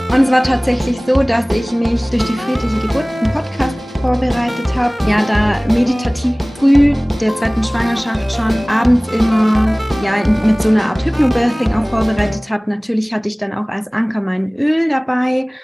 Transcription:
Already playing: F2 A4
0.10 F3 A3 C4 F4 C5 F5 A5, kick, snare, hi-hat pedal
0.27 C4 F4 C5 F5 C6, muted upright bass stroke, snare
0.44 C2 C3 C5 F5 A5, kick, snare
0.54 snare
0.62 C5 F5 A5, snare
0.71 snare
0.79 F3 A3 C4 F4 C5 F5 A5, kick, snare, hi-hat pedal
0.97 C4 F4 C5 F5 G5, muted upright bass stroke, snare
1.07 snare
1.15 F2 C5 F5 A5, kick, snare
1.32 C5 F5 A5, snare
1.50 F3 A3 C4 F4 C5 F5 C6, kick, snare, hi-hat pedal
1.67 C4 F4 C5 F5 A5, muted upright bass stroke, snare
1.84 C2 C3 C5 F5 A5, kick, snare
1.95 snare
2.02 C5 F5 A5, snare
2.12 snare
2.19 F3 A3 C4 F4 A4 C5 F5 C6, kick, snare, hi-hat pedal
2.37 G4 C5 F5 A5, muted upright bass stroke, snare
2.47 snare
2.54 C2 C3 A4 C5 E5 G5, kick, snare
2.73 C5 E5 G5, snare
2.90 E3 G3 C4 E4 C5 E5 G5, kick, snare, hi-hat pedal
3.07 C4 E4 C5 E5 G5, muted upright bass stroke, snare
3.25 G2 C5 E5 A#5, kick, snare
3.34 snare
3.43 C5 E5 G5, snare
3.52 snare
3.59 E3 G3 C4 E4 C5 E5 G5, kick, snare, hi-hat pedal
3.77 C4 E4 C5 E5 G5, muted upright bass stroke, snare
3.87 snare
3.95 C2 C3 C5 E5 G5, kick, snare
4.12 C5 E5 G5, snare
4.29 E3 G3 C4 E4 C5 E5 G5, kick, snare, hi-hat pedal
4.47 C4 E4 A#4 C5 E5 G5, muted upright bass stroke, snare
4.64 A#1 G2 G4 C5 E5 A5, kick, snare
4.74 snare
4.82 A#4 C5 E5 G5, snare
4.99 A1 E3 G3 C4 E4 G4 C5 E5 G5, kick, snare, hi-hat pedal
5.17 C4 E4 C5 E5 A5, muted upright bass stroke, snare
5.35 G1 G2 G3 B4 D5 G5, kick, snare
5.53 A#3 B4 D5 A5, snare
5.69 D3 G3 B3 G4 B4 D5 G5, kick, snare, hi-hat pedal
5.87 B3 G4 B4 D5 G5, muted upright bass stroke, snare
6.04 D2 D3 B4 D5 F5, kick, snare
6.13 snare
6.22 B4 D5 G5, snare
6.40 D3 G3 B3 G4 B4 D5 A5, kick, snare, hi-hat pedal
6.57 B3 G4 B4 D5 G5, muted upright bass stroke, snare
6.67 snare
6.74 F1 F2 C5 F5 A5, kick, snare
6.92 C5 F5 G5, snare
7.09 F3 A3 C4 F4 C5 F5 A5, kick, snare, hi-hat pedal
7.27 C4 F4 C5 F5 G5, muted upright bass stroke, snare
7.45 C2 C3 G4 C5 F5 G5, kick, snare
7.55 snare
7.63 C5 F5 A5, snare
7.71 snare
7.80 F3 A3 C4 F4 G4 C5 F5 A5, kick, snare, hi-hat pedal
7.97 C4 F4 C5 F5 A5, muted upright bass stroke, snare
8.06 snare
8.14 C2 C3 G3 C5 E5 G5, kick, snare
8.32 A#3 C5 E5 G5, snare
8.50 E3 G3 C4 E4 C5 E5 G5, kick, snare, hi-hat pedal
8.67 C4 C5 E5 G5, muted upright bass stroke, snare
8.84 F2 C5 F5 A5, kick, snare
8.94 snare
9.02 C5 F5 A5, snare
9.08 A4, snare
9.20 F3 A3 C4 F4 G4 C5 F5 G5, kick, snare, hi-hat pedal
9.31 F4
9.37 C4 F4 C5 F5 A5, muted upright bass stroke, snare
9.44 A4, snare
9.55 C2 C3 G4 C5 E5 G5, kick, snare
9.67 E4
9.73 C5 E5 G5, snare
9.79 A4
9.90 E3 G3 C4 E4 G4 C5 E5 G5, kick, snare, hi-hat pedal
10.04 E4 C5 E5, muted upright bass stroke
10.08 G5, snare
10.13 D4
10.25 G1 G2 B4 D5 G5, kick, snare
10.34 snare
10.42 B4 D5 F5, snare
10.59 D3 G3 B3 G4 B4 D5 G5, kick, snare, hi-hat pedal
10.77 B3 G4 B4 D5 G5, muted upright bass stroke, snare
10.95 C2 C3 C5 E5 G5, kick, snare
11.05 snare
11.13 D#4 C5 E5 G5, snare
11.30 E3 G3 C4 E4 G4 C5 E5 G5, kick, snare, hi-hat pedal
11.48 C4 D#4 E4 C5 E5 G5, muted upright bass stroke, snare
11.65 G1 A#3 B4 D5 G5, kick, snare
11.83 G3 B4 D5 A5, snare
12.01 D3 G3 B3 G4 B4 D5 G5, kick, snare, hi-hat pedal
12.18 C2 C3 E3 G3 C4 E4 C5 E5 G5, kick, crash

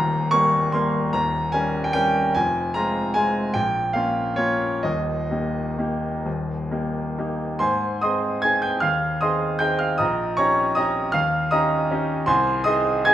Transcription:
Already playing: D#1 D#2 A#5
0.31 G3 A#3 A#4 C#6
0.72 G3 A#3 A#4 C6
1.13 D#1 D#2 A#5
1.52 G3 C#4 A#4 G#5
1.84 G5
1.93 G3 C#4 A#4 G5
2.35 F1 F2 G#5
2.74 G#3 C4 F4 A#5
3.14 G#3 C4 F4 G#5
3.54 A#1 A#2 G5
3.93 A#3 C#4 F4 F5
4.36 A#3 C#4 F4 C#5
4.83 D#1 D#2 D#5
5.31 A#3 D#4 G4
5.79 A#3 D#4 G4
6.26 D#1 D#2
6.71 A#3 D#4 G4
7.18 A#3 D#4 G4
7.59 G#2 C5 G#5 C6
8.01 C4 D#4 G#4 D#5 C6 D#6
8.42 C4 D#4 G#4 G#5 G#6
8.62 G5 G6
8.80 D#2 F5 F6
9.21 C4 D#4 G#4 D#5 C6 D#6
9.59 C4 D#4 G#4 G5 G6
9.79 F5 F6
9.98 A#1 D#5 A#5 D#6
10.37 C#4 D#4 G4 C#5 A#5 C#6
10.75 C#4 D#4 G4 D#5 A#5 D#6
11.12 D#2 F5 F6
11.51 C#4 D#4 G4 D#5 A#5 D#6
11.91 C#4 D#4 G4
12.26 C2 C5 G#5 C6
12.64 C4 D#4 G#4 D#5 C6 D#6
13.05 C4 D#4 G#4 G#5 G#6

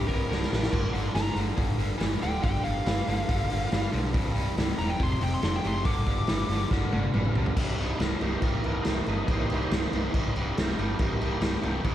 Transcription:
Already playing: E3 C4 D#4 A#4
0.08 C1 C2 G2 A#4, kick, open hi-hat
0.28 C1 C2 A2, snare
0.42 snare
0.50 A1 C2 G2, snare
0.63 snare
0.71 G1 G2 D3 G3 B3 F4 A#4, kick, crash
0.93 G1 G2 D3, open hi-hat
1.14 G1 G2 E3 A#5, snare, open hi-hat
1.35 G1 G2 D3, open hi-hat
1.56 G1 G2 D3, kick, open hi-hat
1.78 G1 G2 D3, open hi-hat
1.98 G1 G2 E3, snare, open hi-hat
2.21 D1 G2 D3 G5, open hi-hat
2.42 G1 G2 D3 G5, kick, open hi-hat
2.64 G1 G2 D3 F5, open hi-hat
2.86 G1 G2 E3, snare, open hi-hat
3.07 G1 G2 D3, open hi-hat
3.29 G1 G2 D3, kick, open hi-hat
3.50 G1 G2 D3, open hi-hat
3.72 G1 G2 E3, snare, open hi-hat
3.92 B1 G2 D3, open hi-hat
4.12 C1 C2 G2 E3 C4 D#4 A#4, kick, open hi-hat
4.35 C1 C2 G2, open hi-hat
4.57 C1 C2 A2, snare, open hi-hat
4.78 E1 C2 G2 A#5, open hi-hat
4.90 G5
4.98 F1 F2 C3 F3 A3 D#4 G#4, kick, open hi-hat
5.03 C6
5.13 C6
5.21 F1 F2 C3 G5, open hi-hat
5.34 C6
5.42 F1 F2 D3 C6, snare, open hi-hat
5.56 G5
5.64 F#1 F2 C3 C6, open hi-hat
5.83 G1 G2 D3 G3 B3 F4 A#4 D6, kick, open hi-hat
6.06 G1 G2 D3, kick, open hi-hat
6.27 G1 G2 E3, snare, open hi-hat
6.49 G1 G2 D3, open hi-hat
6.71 G1 G2 D3, kick, snare
6.92 G1 G2 D3, high tom
7.14 G1 G2 E3, mid tom
7.25 mid tom
7.35 B1 G2 D3, floor tom
7.46 floor tom
7.57 C1 C2 G2, kick, crash
7.78 C1 C2 G2 D#4, crash
7.99 C1 C2 A2 A#4, snare, crash
8.20 C1 C2 G2 E3 A#3 D#4 G4, crash
8.42 C1 C2 G2 A#4, kick, crash
8.64 C1 C2 G2, crash
8.83 C1 C2 A2 C5, snare, crash
9.06 G1 C2 G2 D#5, crash
9.26 C1 C2 G2 E3 A#3 D#4 C5, kick, crash
9.50 C1 C2 G2, crash
9.71 C1 C2 A2, snare, crash
9.93 C1 C2 G2, crash
10.14 C1 C2 G2 E3 A#3 D#4, kick, crash
10.36 C1 C2 G2, crash
10.56 C1 C2 A2 G4 A4, snare, crash
10.61 A#4
10.79 G1 C2 G2 G4 A#4, crash
10.98 C1 C2 G2 E3 A#3 D#4 G4 A#4, kick, crash
11.20 C1 C2 G2 A#3 G4, crash
11.40 C1 C2 A2 A#3, snare, crash
11.45 G4
11.61 C1 C2 G2 A#3 G4, crash
11.83 C1 C2 G2 G3 D#4, kick, crash

